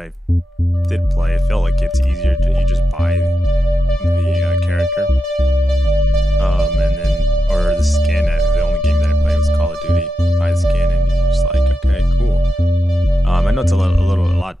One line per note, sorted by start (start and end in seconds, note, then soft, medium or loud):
0.29 0.38 F2 loud
0.29 14.43 D5 medium
0.59 1.05 F2 medium
1.04 1.85 F1 medium
1.94 2.13 C2 medium
2.24 2.33 C2 medium
2.39 2.90 F1 loud
2.99 3.45 F2 medium
3.44 3.95 F1 medium
4.04 4.85 F2 medium
5.09 5.18 C2 loud
5.39 5.85 C2 medium
5.84 6.65 G1 loud
6.74 6.93 G1 medium
7.04 7.13 G1 medium
7.19 7.70 D1 medium
7.79 8.25 D2 medium
8.24 8.75 D1 medium
8.84 9.65 D2 medium
9.89 9.98 F2 loud
10.19 10.65 F2 medium
10.64 11.45 F1 loud
11.54 11.73 C2 medium
11.84 11.93 C2 loud
11.99 12.50 F1 medium
12.59 13.05 F2 medium
13.04 13.55 F1 loud
13.64 14.43 F2 medium